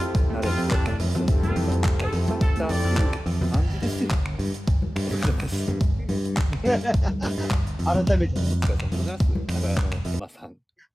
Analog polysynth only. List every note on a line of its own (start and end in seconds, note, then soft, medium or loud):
0.00 0.68 C4 medium
0.00 0.68 E4 medium
0.00 0.69 G4 medium
0.00 0.69 A4 medium
0.71 0.84 C4 medium
0.71 0.84 E4 medium
0.71 0.85 G4 medium
0.71 0.85 A4 medium
1.27 2.94 C4 medium
1.27 2.94 E4 medium
1.27 2.95 G4 medium
1.27 2.95 A4 medium
2.97 3.11 C4 medium
2.97 3.11 E4 medium
2.97 3.11 G4 medium
2.97 3.11 A4 medium